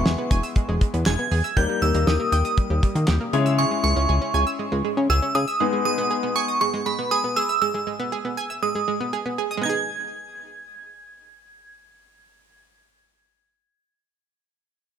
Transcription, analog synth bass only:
0, 0, Header, 1, 2, 480
1, 0, Start_track
1, 0, Key_signature, 5, "minor"
1, 0, Tempo, 504202
1, 1493, Time_signature, 4, 2, 24, 8
1, 14261, End_track
2, 0, Start_track
2, 0, Title_t, "Analog synth bass"
2, 0, Program_c, 0, 38
2, 53, Note_on_c, 0, 28, 108
2, 154, Note_off_c, 0, 28, 0
2, 294, Note_on_c, 0, 28, 101
2, 395, Note_off_c, 0, 28, 0
2, 653, Note_on_c, 0, 28, 104
2, 754, Note_off_c, 0, 28, 0
2, 893, Note_on_c, 0, 40, 99
2, 994, Note_off_c, 0, 40, 0
2, 1013, Note_on_c, 0, 28, 107
2, 1114, Note_off_c, 0, 28, 0
2, 1252, Note_on_c, 0, 40, 102
2, 1354, Note_off_c, 0, 40, 0
2, 1492, Note_on_c, 0, 39, 111
2, 1594, Note_off_c, 0, 39, 0
2, 1732, Note_on_c, 0, 39, 104
2, 1834, Note_off_c, 0, 39, 0
2, 1852, Note_on_c, 0, 39, 107
2, 1954, Note_off_c, 0, 39, 0
2, 1973, Note_on_c, 0, 39, 105
2, 2074, Note_off_c, 0, 39, 0
2, 2212, Note_on_c, 0, 39, 105
2, 2314, Note_off_c, 0, 39, 0
2, 2572, Note_on_c, 0, 39, 98
2, 2674, Note_off_c, 0, 39, 0
2, 2812, Note_on_c, 0, 51, 105
2, 2914, Note_off_c, 0, 51, 0
2, 2933, Note_on_c, 0, 39, 112
2, 3034, Note_off_c, 0, 39, 0
2, 3173, Note_on_c, 0, 49, 106
2, 3478, Note_off_c, 0, 49, 0
2, 3653, Note_on_c, 0, 37, 101
2, 3754, Note_off_c, 0, 37, 0
2, 3772, Note_on_c, 0, 37, 110
2, 3874, Note_off_c, 0, 37, 0
2, 3892, Note_on_c, 0, 37, 98
2, 3994, Note_off_c, 0, 37, 0
2, 4132, Note_on_c, 0, 37, 112
2, 4234, Note_off_c, 0, 37, 0
2, 4493, Note_on_c, 0, 37, 99
2, 4594, Note_off_c, 0, 37, 0
2, 4733, Note_on_c, 0, 49, 105
2, 4834, Note_off_c, 0, 49, 0
2, 4853, Note_on_c, 0, 37, 103
2, 4954, Note_off_c, 0, 37, 0
2, 5093, Note_on_c, 0, 49, 100
2, 5194, Note_off_c, 0, 49, 0
2, 14261, End_track
0, 0, End_of_file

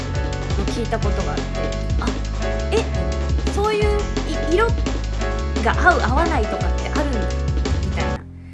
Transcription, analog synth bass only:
0, 0, Header, 1, 2, 480
1, 0, Start_track
1, 0, Key_signature, 3, "minor"
1, 0, Tempo, 348837
1, 1412, Time_signature, 4, 2, 24, 8
1, 11230, End_track
2, 0, Start_track
2, 0, Title_t, "Analog synth bass"
2, 0, Program_c, 0, 38
2, 0, Note_on_c, 0, 30, 80
2, 1152, Note_off_c, 0, 30, 0
2, 1171, Note_on_c, 0, 30, 84
2, 1388, Note_off_c, 0, 30, 0
2, 1412, Note_on_c, 0, 30, 103
2, 2353, Note_off_c, 0, 30, 0
2, 2372, Note_on_c, 0, 32, 103
2, 3573, Note_on_c, 0, 37, 79
2, 3594, Note_off_c, 0, 32, 0
2, 4994, Note_off_c, 0, 37, 0
2, 5253, Note_on_c, 0, 30, 105
2, 6193, Note_off_c, 0, 30, 0
2, 6212, Note_on_c, 0, 32, 104
2, 7412, Note_on_c, 0, 37, 83
2, 7433, Note_off_c, 0, 32, 0
2, 8833, Note_off_c, 0, 37, 0
2, 9091, Note_on_c, 0, 35, 105
2, 10032, Note_off_c, 0, 35, 0
2, 10054, Note_on_c, 0, 37, 102
2, 11230, Note_off_c, 0, 37, 0
2, 11230, End_track
0, 0, End_of_file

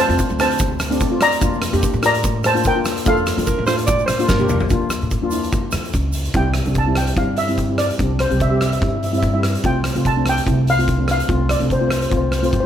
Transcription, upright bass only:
0, 0, Header, 1, 2, 480
1, 0, Start_track
1, 0, Key_signature, -1, "major"
1, 0, Tempo, 411241
1, 1654, Time_signature, 4, 2, 24, 8
1, 14771, End_track
2, 0, Start_track
2, 0, Title_t, "Upright bass"
2, 0, Program_c, 0, 32
2, 106, Note_on_c, 0, 41, 93
2, 204, Note_off_c, 0, 41, 0
2, 351, Note_on_c, 0, 38, 92
2, 1178, Note_off_c, 0, 38, 0
2, 1653, Note_on_c, 0, 41, 92
2, 1970, Note_off_c, 0, 41, 0
2, 2021, Note_on_c, 0, 41, 99
2, 2119, Note_off_c, 0, 41, 0
2, 2259, Note_on_c, 0, 45, 97
2, 3089, Note_off_c, 0, 45, 0
2, 3576, Note_on_c, 0, 41, 81
2, 3890, Note_off_c, 0, 41, 0
2, 3942, Note_on_c, 0, 41, 94
2, 4037, Note_off_c, 0, 41, 0
2, 4184, Note_on_c, 0, 45, 88
2, 4694, Note_off_c, 0, 45, 0
2, 4772, Note_on_c, 0, 45, 76
2, 4985, Note_off_c, 0, 45, 0
2, 5009, Note_on_c, 0, 43, 79
2, 5224, Note_off_c, 0, 43, 0
2, 5255, Note_on_c, 0, 41, 83
2, 5467, Note_off_c, 0, 41, 0
2, 5495, Note_on_c, 0, 41, 83
2, 5808, Note_off_c, 0, 41, 0
2, 5863, Note_on_c, 0, 45, 77
2, 6095, Note_off_c, 0, 45, 0
2, 6095, Note_on_c, 0, 41, 81
2, 6609, Note_off_c, 0, 41, 0
2, 6685, Note_on_c, 0, 41, 88
2, 6894, Note_off_c, 0, 41, 0
2, 6927, Note_on_c, 0, 37, 89
2, 7343, Note_off_c, 0, 37, 0
2, 7401, Note_on_c, 0, 36, 78
2, 7721, Note_off_c, 0, 36, 0
2, 7772, Note_on_c, 0, 36, 74
2, 8289, Note_off_c, 0, 36, 0
2, 8364, Note_on_c, 0, 43, 82
2, 9200, Note_off_c, 0, 43, 0
2, 9327, Note_on_c, 0, 36, 71
2, 9646, Note_off_c, 0, 36, 0
2, 9695, Note_on_c, 0, 36, 73
2, 10211, Note_off_c, 0, 36, 0
2, 10291, Note_on_c, 0, 43, 92
2, 11125, Note_off_c, 0, 43, 0
2, 11250, Note_on_c, 0, 36, 76
2, 11570, Note_off_c, 0, 36, 0
2, 11622, Note_on_c, 0, 36, 75
2, 12138, Note_off_c, 0, 36, 0
2, 12215, Note_on_c, 0, 36, 93
2, 13050, Note_off_c, 0, 36, 0
2, 13178, Note_on_c, 0, 36, 78
2, 13496, Note_off_c, 0, 36, 0
2, 13544, Note_on_c, 0, 36, 70
2, 14061, Note_off_c, 0, 36, 0
2, 14144, Note_on_c, 0, 36, 81
2, 14560, Note_off_c, 0, 36, 0
2, 14622, Note_on_c, 0, 31, 71
2, 14771, Note_off_c, 0, 31, 0
2, 14771, End_track
0, 0, End_of_file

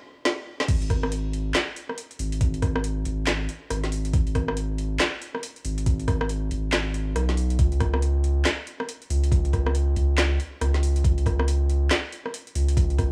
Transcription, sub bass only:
0, 0, Header, 1, 2, 480
1, 0, Start_track
1, 0, Tempo, 431655
1, 759, Time_signature, 4, 2, 24, 8
1, 14585, End_track
2, 0, Start_track
2, 0, Title_t, "Sub bass"
2, 0, Program_c, 0, 38
2, 762, Note_on_c, 0, 32, 97
2, 1705, Note_off_c, 0, 32, 0
2, 2436, Note_on_c, 0, 32, 99
2, 3383, Note_off_c, 0, 32, 0
2, 3398, Note_on_c, 0, 32, 95
2, 3864, Note_off_c, 0, 32, 0
2, 4117, Note_on_c, 0, 32, 99
2, 4583, Note_off_c, 0, 32, 0
2, 4597, Note_on_c, 0, 32, 95
2, 5543, Note_off_c, 0, 32, 0
2, 6278, Note_on_c, 0, 32, 98
2, 7224, Note_off_c, 0, 32, 0
2, 7240, Note_on_c, 0, 32, 96
2, 7945, Note_off_c, 0, 32, 0
2, 7957, Note_on_c, 0, 35, 99
2, 8423, Note_off_c, 0, 35, 0
2, 8439, Note_on_c, 0, 37, 98
2, 9384, Note_off_c, 0, 37, 0
2, 10119, Note_on_c, 0, 37, 100
2, 11064, Note_off_c, 0, 37, 0
2, 11079, Note_on_c, 0, 37, 98
2, 11544, Note_off_c, 0, 37, 0
2, 11799, Note_on_c, 0, 37, 101
2, 12264, Note_off_c, 0, 37, 0
2, 12280, Note_on_c, 0, 37, 99
2, 13225, Note_off_c, 0, 37, 0
2, 13958, Note_on_c, 0, 37, 98
2, 14585, Note_off_c, 0, 37, 0
2, 14585, End_track
0, 0, End_of_file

